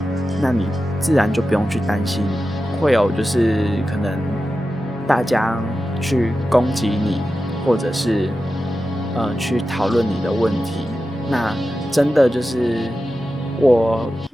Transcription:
0, 0, Header, 1, 4, 480
1, 0, Start_track
1, 0, Key_signature, 3, "minor"
1, 0, Tempo, 500000
1, 13697, End_track
2, 0, Start_track
2, 0, Title_t, "Synth texture"
2, 0, Program_c, 0, 99
2, 0, Note_on_c, 0, 68, 74
2, 213, Note_on_c, 0, 61, 76
2, 272, Note_off_c, 0, 68, 0
2, 13697, Note_off_c, 0, 61, 0
2, 13697, End_track
3, 0, Start_track
3, 0, Title_t, "Cello section"
3, 0, Program_c, 1, 48
3, 0, Note_on_c, 1, 42, 63
3, 0, Note_on_c, 1, 47, 52
3, 0, Note_on_c, 1, 52, 73
3, 0, Note_on_c, 1, 57, 58
3, 0, Note_on_c, 1, 61, 60
3, 13697, Note_off_c, 1, 42, 0
3, 13697, Note_off_c, 1, 47, 0
3, 13697, Note_off_c, 1, 52, 0
3, 13697, Note_off_c, 1, 57, 0
3, 13697, Note_off_c, 1, 61, 0
3, 13697, End_track
4, 0, Start_track
4, 0, Title_t, "Synth drone"
4, 0, Program_c, 2, 95
4, 0, Note_on_c, 2, 42, 72
4, 0, Note_on_c, 2, 49, 78
4, 13697, Note_off_c, 2, 42, 0
4, 13697, Note_off_c, 2, 49, 0
4, 13697, End_track
0, 0, End_of_file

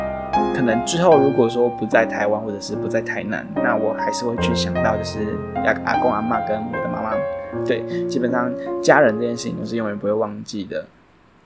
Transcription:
0, 0, Header, 1, 2, 480
1, 0, Start_track
1, 0, Tempo, 777202
1, 703, Time_signature, 4, 2, 24, 8
1, 1186, Tempo, 819672
1, 2626, Tempo, 790514
1, 3586, Tempo, 780234
1, 5026, Tempo, 757576
1, 6228, End_track
2, 0, Start_track
2, 0, Title_t, "Grand piano"
2, 0, Program_c, 0, 0
2, 0, Control_c, 0, 64, 127
2, 0, Note_on_c, 0, 36, 59
2, 0, Note_on_c, 0, 56, 44
2, 0, Note_on_c, 0, 60, 45
2, 0, Note_on_c, 0, 65, 49
2, 0, Note_on_c, 0, 75, 69
2, 0, Note_on_c, 0, 77, 94
2, 0, Note_on_c, 0, 79, 93
2, 0, Note_on_c, 0, 80, 88
2, 203, Note_off_c, 0, 75, 0
2, 206, Note_off_c, 0, 80, 0
2, 206, Note_on_c, 0, 80, 94
2, 223, Note_off_c, 0, 56, 0
2, 223, Note_on_c, 0, 56, 51
2, 225, Note_off_c, 0, 60, 0
2, 225, Note_on_c, 0, 60, 44
2, 227, Note_off_c, 0, 65, 0
2, 227, Note_on_c, 0, 65, 51
2, 447, Note_off_c, 0, 77, 0
2, 447, Note_on_c, 0, 77, 73
2, 462, Note_off_c, 0, 80, 0
2, 607, Note_off_c, 0, 56, 0
2, 608, Note_off_c, 0, 60, 0
2, 609, Note_off_c, 0, 65, 0
2, 678, Note_off_c, 0, 77, 0
2, 683, Note_off_c, 0, 36, 0
2, 690, Note_off_c, 0, 79, 0
2, 690, Note_on_c, 0, 79, 78
2, 706, Note_on_c, 0, 46, 58
2, 710, Control_c, 0, 64, 0
2, 822, Control_c, 0, 64, 127
2, 1185, Note_on_c, 0, 55, 43
2, 1185, Note_on_c, 0, 61, 40
2, 1188, Note_on_c, 0, 63, 46
2, 1562, Note_off_c, 0, 55, 0
2, 1563, Note_off_c, 0, 61, 0
2, 1565, Note_off_c, 0, 63, 0
2, 1651, Note_off_c, 0, 46, 0
2, 1660, Note_on_c, 0, 46, 51
2, 2144, Note_on_c, 0, 55, 44
2, 2148, Note_on_c, 0, 61, 43
2, 2149, Note_on_c, 0, 75, 64
2, 2151, Note_on_c, 0, 63, 52
2, 2361, Note_off_c, 0, 79, 0
2, 2375, Note_off_c, 0, 75, 0
2, 2394, Note_on_c, 0, 82, 61
2, 2528, Note_off_c, 0, 55, 0
2, 2530, Note_off_c, 0, 61, 0
2, 2532, Note_off_c, 0, 63, 0
2, 2604, Note_off_c, 0, 46, 0
2, 2611, Note_off_c, 0, 82, 0
2, 2624, Note_on_c, 0, 41, 53
2, 2625, Note_on_c, 0, 72, 59
2, 2635, Control_c, 0, 64, 0
2, 2651, Note_on_c, 0, 70, 53
2, 2669, Note_off_c, 0, 72, 0
2, 2703, Note_off_c, 0, 70, 0
2, 2705, Note_on_c, 0, 72, 57
2, 2728, Control_c, 0, 64, 127
2, 2854, Note_on_c, 0, 75, 84
2, 2866, Note_on_c, 0, 48, 41
2, 2868, Note_off_c, 0, 72, 0
2, 3104, Note_on_c, 0, 56, 46
2, 3317, Note_off_c, 0, 75, 0
2, 3340, Note_on_c, 0, 77, 69
2, 3345, Note_on_c, 0, 60, 46
2, 3573, Note_on_c, 0, 79, 80
2, 3583, Note_on_c, 0, 63, 44
2, 3590, Note_off_c, 0, 77, 0
2, 3803, Note_off_c, 0, 48, 0
2, 3804, Note_off_c, 0, 79, 0
2, 3818, Note_on_c, 0, 77, 71
2, 4043, Note_off_c, 0, 56, 0
2, 4062, Note_on_c, 0, 72, 69
2, 4072, Note_off_c, 0, 77, 0
2, 4285, Note_off_c, 0, 60, 0
2, 4290, Note_off_c, 0, 72, 0
2, 4297, Note_on_c, 0, 73, 74
2, 4526, Note_off_c, 0, 63, 0
2, 4527, Note_off_c, 0, 41, 0
2, 4550, Note_on_c, 0, 46, 57
2, 4561, Control_c, 0, 64, 0
2, 4662, Control_c, 0, 64, 127
2, 4760, Note_off_c, 0, 73, 0
2, 4783, Note_on_c, 0, 53, 44
2, 5016, Note_on_c, 0, 61, 49
2, 5256, Note_on_c, 0, 65, 50
2, 5500, Note_on_c, 0, 68, 49
2, 5716, Note_off_c, 0, 53, 0
2, 5956, Note_off_c, 0, 61, 0
2, 6197, Note_off_c, 0, 65, 0
2, 6228, Note_off_c, 0, 46, 0
2, 6228, Note_off_c, 0, 68, 0
2, 6228, End_track
0, 0, End_of_file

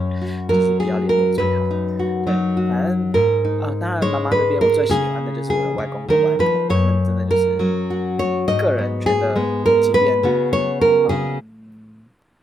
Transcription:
0, 0, Header, 1, 2, 480
1, 0, Start_track
1, 0, Key_signature, 6, "major"
1, 0, Tempo, 586510
1, 1140, Time_signature, 6, 3, 24, 8
1, 4004, Tempo, 600601
1, 6404, Tempo, 583658
1, 9300, End_track
2, 0, Start_track
2, 0, Title_t, "Nylon-string guitar"
2, 0, Program_c, 0, 24
2, 0, Note_on_c, 0, 42, 65
2, 0, Note_on_c, 0, 61, 38
2, 0, Note_on_c, 0, 73, 90
2, 176, Note_on_c, 0, 66, 40
2, 399, Note_off_c, 0, 73, 0
2, 402, Note_on_c, 0, 70, 77
2, 411, Note_on_c, 0, 54, 56
2, 650, Note_off_c, 0, 70, 0
2, 654, Note_on_c, 0, 68, 72
2, 890, Note_off_c, 0, 68, 0
2, 894, Note_on_c, 0, 70, 82
2, 1114, Note_off_c, 0, 61, 0
2, 1115, Note_off_c, 0, 66, 0
2, 1125, Note_off_c, 0, 70, 0
2, 1129, Note_on_c, 0, 71, 75
2, 1132, Note_off_c, 0, 42, 0
2, 1142, Note_on_c, 0, 42, 73
2, 1396, Note_on_c, 0, 63, 42
2, 1632, Note_on_c, 0, 66, 44
2, 1845, Note_off_c, 0, 54, 0
2, 1855, Note_off_c, 0, 63, 0
2, 1855, Note_on_c, 0, 54, 60
2, 1859, Note_on_c, 0, 63, 46
2, 2094, Note_off_c, 0, 66, 0
2, 2102, Note_on_c, 0, 66, 46
2, 2544, Note_off_c, 0, 66, 0
2, 2558, Note_off_c, 0, 71, 0
2, 2565, Note_off_c, 0, 42, 0
2, 2566, Note_off_c, 0, 54, 0
2, 2571, Note_on_c, 0, 70, 78
2, 2572, Note_on_c, 0, 44, 73
2, 2817, Note_off_c, 0, 63, 0
2, 2820, Note_on_c, 0, 63, 42
2, 3286, Note_on_c, 0, 56, 63
2, 3288, Note_off_c, 0, 70, 0
2, 3291, Note_on_c, 0, 73, 86
2, 3526, Note_off_c, 0, 73, 0
2, 3531, Note_on_c, 0, 71, 83
2, 3768, Note_off_c, 0, 71, 0
2, 3773, Note_on_c, 0, 70, 80
2, 3978, Note_off_c, 0, 56, 0
2, 3981, Note_off_c, 0, 44, 0
2, 3984, Note_off_c, 0, 63, 0
2, 4005, Note_on_c, 0, 49, 69
2, 4010, Note_off_c, 0, 70, 0
2, 4016, Note_on_c, 0, 68, 85
2, 4479, Note_off_c, 0, 68, 0
2, 4489, Note_on_c, 0, 68, 79
2, 4705, Note_off_c, 0, 49, 0
2, 4715, Note_on_c, 0, 49, 54
2, 4954, Note_off_c, 0, 49, 0
2, 4957, Note_on_c, 0, 51, 57
2, 4966, Note_off_c, 0, 68, 0
2, 4969, Note_on_c, 0, 70, 76
2, 5198, Note_off_c, 0, 51, 0
2, 5201, Note_on_c, 0, 53, 53
2, 5206, Note_off_c, 0, 70, 0
2, 5209, Note_on_c, 0, 71, 76
2, 5446, Note_on_c, 0, 42, 70
2, 5447, Note_off_c, 0, 53, 0
2, 5447, Note_off_c, 0, 71, 0
2, 5450, Note_on_c, 0, 73, 81
2, 5930, Note_off_c, 0, 73, 0
2, 5933, Note_on_c, 0, 70, 87
2, 6162, Note_on_c, 0, 54, 61
2, 6170, Note_on_c, 0, 61, 44
2, 6410, Note_on_c, 0, 66, 46
2, 6645, Note_off_c, 0, 70, 0
2, 6648, Note_on_c, 0, 73, 95
2, 6860, Note_off_c, 0, 61, 0
2, 6883, Note_off_c, 0, 42, 0
2, 6883, Note_on_c, 0, 75, 93
2, 6887, Note_on_c, 0, 44, 70
2, 6889, Note_off_c, 0, 73, 0
2, 6911, Note_off_c, 0, 66, 0
2, 7135, Note_on_c, 0, 59, 41
2, 7363, Note_on_c, 0, 68, 92
2, 7367, Note_off_c, 0, 75, 0
2, 7602, Note_off_c, 0, 54, 0
2, 7605, Note_on_c, 0, 56, 62
2, 7608, Note_off_c, 0, 59, 0
2, 7611, Note_on_c, 0, 59, 48
2, 7846, Note_off_c, 0, 68, 0
2, 7852, Note_on_c, 0, 70, 90
2, 8083, Note_off_c, 0, 70, 0
2, 8087, Note_on_c, 0, 71, 99
2, 8300, Note_off_c, 0, 44, 0
2, 8324, Note_off_c, 0, 59, 0
2, 8327, Note_on_c, 0, 49, 76
2, 8334, Note_on_c, 0, 59, 53
2, 8341, Note_on_c, 0, 66, 52
2, 8366, Note_off_c, 0, 56, 0
2, 8565, Note_off_c, 0, 71, 0
2, 8569, Note_on_c, 0, 73, 98
2, 8801, Note_off_c, 0, 73, 0
2, 8804, Note_on_c, 0, 70, 87
2, 9025, Note_off_c, 0, 66, 0
2, 9030, Note_off_c, 0, 70, 0
2, 9032, Note_off_c, 0, 49, 0
2, 9033, Note_on_c, 0, 68, 77
2, 9042, Note_on_c, 0, 49, 71
2, 9300, Note_off_c, 0, 49, 0
2, 9300, Note_off_c, 0, 59, 0
2, 9300, Note_off_c, 0, 68, 0
2, 9300, End_track
0, 0, End_of_file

